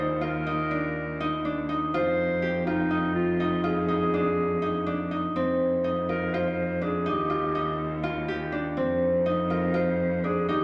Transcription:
Already playing: D#2 D#4 F4 G4
0.00 C5
0.21 F4 A#4
0.47 D#4
0.71 D4
1.21 D#4
1.45 D4
1.69 D#4
1.94 F2 F4 C5
2.42 G4
2.66 D#4 F4
2.91 D#4
3.15 F4
3.40 D#4
3.64 F4 G#4
3.88 D#4
4.14 D4
4.62 D#4
4.86 D4
5.11 D#4
5.36 F2 C4
5.84 D#4
6.09 F4 A#4
6.34 F4 C5
6.81 D4 G#4
7.06 D#2 D#4 G4
7.30 F4
7.55 D#4
8.03 F4
8.28 G4
8.52 D4
8.77 F2 C4
9.26 D#4
9.50 F4 A#4
9.74 F4 C5
10.24 D4 G#4
10.49 D#2 D#4 G4

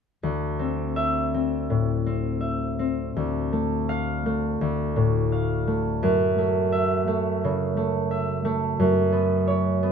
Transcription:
0.23 D2
0.59 C4
0.96 E5
1.34 C4
1.70 A2
2.06 C4
2.41 E5
2.79 C4
3.16 D2
3.53 A3
3.89 F5
4.26 A3
4.61 D2
4.96 A2
5.32 F5
5.67 A3
6.03 F#2
6.38 A3
6.72 E5
7.07 A3
7.44 C#3
7.77 A3
8.11 E5
8.45 A3
8.80 F#2
9.12 B3
9.47 C#5
9.83 B3

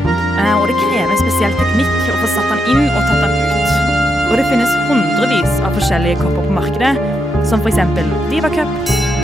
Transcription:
0.04 F2 F3 C4 G#4 A#4
0.43 C4 C5
0.82 G#4
1.19 F2 C4
1.58 F2 D#5
2.36 G#4
2.73 C2 F5
3.12 D2 D3 G#3 F4
3.50 G#3
3.70 D2
3.88 D4
4.26 F4
5.42 C2 G#3 D5
5.81 C2 G5
6.19 D2 D3 G#3 F4
6.58 G#4
6.96 D5
7.34 D2 G#4
7.72 D2 F4
8.11 G#4
8.51 F4
8.89 C2 G#4

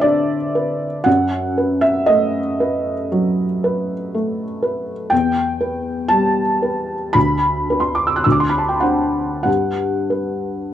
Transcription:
Already playing: D3 B4 C5 E5
0.00 D4 D5
0.55 B4
1.04 F#2 F#5
1.58 B4
1.81 E5
2.06 A3 D#5
2.60 B4
3.12 F#3
3.64 B4
4.15 A3
4.63 B4
5.10 E2 G5
5.61 B4
6.08 G3 A5
6.62 B4
7.13 D2 B5
7.70 D4 B4
7.80 C6
7.95 D6
8.07 E6
8.16 F#6
8.24 D2 E6
8.32 D6
8.40 C6
8.49 B5
8.58 A5
8.69 G5
8.80 D4 C5 F#5
9.43 G2 F#5
10.10 B4

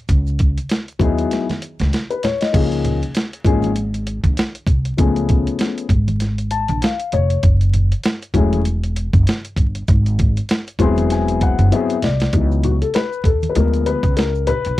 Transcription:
0.08 C#2, kick, closed hi-hat, maracas
0.27 maracas
0.39 kick, closed hi-hat, maracas
0.58 closed hi-hat, maracas
0.69 snare, closed hi-hat, maracas
0.88 closed hi-hat, maracas
0.99 D#2 F#3 B3 D#4 E4 G#4, kick, closed hi-hat, low conga, maracas
1.18 closed hi-hat, maracas
1.31 snare, closed hi-hat, maracas
1.49 snare, closed hi-hat, high conga, maracas
1.62 closed hi-hat, maracas
1.79 C#2, snare, closed hi-hat, high conga, maracas
1.93 snare, closed hi-hat, maracas
2.10 B4, closed hi-hat, maracas
2.23 C#5, snare, closed hi-hat, low conga, maracas
2.41 D#5, snare, closed hi-hat, maracas
2.52 C#2 F3 A#3 C#4 D#4 G#4, kick, closed hi-hat, crash, maracas
2.72 closed hi-hat, maracas
2.84 closed hi-hat, high conga, low conga, maracas
3.02 closed hi-hat, maracas
3.15 snare, closed hi-hat, maracas
3.33 closed hi-hat, maracas
3.44 G#1 F3 A#3 C#4 D#4 G#4, kick, closed hi-hat, low conga, maracas
3.62 closed hi-hat, high conga, maracas
3.76 closed hi-hat, maracas
3.94 closed hi-hat, maracas
4.07 closed hi-hat, maracas
4.24 A#1, kick, closed hi-hat, high conga, maracas
4.37 snare, closed hi-hat, maracas
4.55 closed hi-hat, maracas
4.67 C2, kick, closed hi-hat, low conga, maracas
4.85 closed hi-hat, maracas
4.97 C#2 F3 A3 B3 C#4 G#4, kick, closed hi-hat, maracas
5.16 closed hi-hat, maracas
5.29 kick, closed hi-hat, high conga, low conga, maracas
5.47 closed hi-hat, maracas
5.59 snare, closed hi-hat, maracas
5.78 closed hi-hat, maracas
5.89 G#1, kick, closed hi-hat, low conga, maracas
6.08 closed hi-hat, high conga, maracas
6.20 snare, closed hi-hat, maracas
6.38 closed hi-hat, maracas
6.51 A5, closed hi-hat, maracas
6.69 A#1, closed hi-hat, high conga, maracas
6.82 F5, snare, closed hi-hat, maracas
7.00 closed hi-hat, maracas
7.12 F1 C#5, closed hi-hat, low conga, maracas
7.30 closed hi-hat, maracas
7.43 F#1, kick, closed hi-hat, maracas
7.61 closed hi-hat, maracas
7.74 closed hi-hat, high conga, low conga, maracas
7.92 closed hi-hat, maracas
8.04 snare, closed hi-hat, maracas
8.22 closed hi-hat, maracas
8.34 E1 F#3 A3 C#4 E4 G#4, kick, closed hi-hat, low conga, maracas
8.53 closed hi-hat, high conga, maracas
8.65 closed hi-hat, maracas
8.83 closed hi-hat, maracas
8.96 closed hi-hat, maracas
9.13 F#1, kick, closed hi-hat, high conga, maracas
9.27 snare, closed hi-hat, maracas
9.45 closed hi-hat, maracas
9.56 G1, kick, closed hi-hat, low conga, maracas
9.75 closed hi-hat, maracas
9.88 G#1, kick, closed hi-hat, maracas
10.06 closed hi-hat, maracas
10.19 kick, closed hi-hat, high conga, low conga, maracas
10.37 closed hi-hat, maracas
10.49 snare, closed hi-hat, maracas
10.67 closed hi-hat, maracas
10.79 E1 F#3 B3 C4 E4 G#4 C6, kick, closed hi-hat, low conga, maracas
10.97 closed hi-hat, high conga, maracas
11.10 G#5, snare, closed hi-hat, maracas
11.28 closed hi-hat, maracas
11.41 F#5, kick, closed hi-hat, maracas
11.59 F#1, closed hi-hat, high conga, maracas
11.71 F#3 B3 C4 E4 G#4 E5, closed hi-hat, maracas
11.90 closed hi-hat, maracas
12.02 C2 D5, snare, closed hi-hat, low conga, maracas
12.20 snare, closed hi-hat, maracas
12.33 C#2 E3 F#3 B3 D#4, kick, closed hi-hat, maracas
12.52 maracas
12.64 F#4, closed hi-hat, low conga, maracas
12.82 A4, closed hi-hat, maracas
12.94 B4, snare, closed hi-hat, maracas
13.13 maracas
13.24 D#2 A4, kick, closed hi-hat, low conga, maracas
13.43 closed hi-hat, high conga, maracas
13.50 B4
13.55 D2 F3 G#3 B3 A#4, closed hi-hat, high conga, maracas
13.74 closed hi-hat, maracas
13.86 B4, closed hi-hat, maracas
14.03 C#2, kick, closed hi-hat, high conga, maracas
14.17 A#4, snare, closed hi-hat, maracas
14.35 maracas
14.47 B4, closed hi-hat, low conga, maracas
14.65 B1, closed hi-hat, maracas

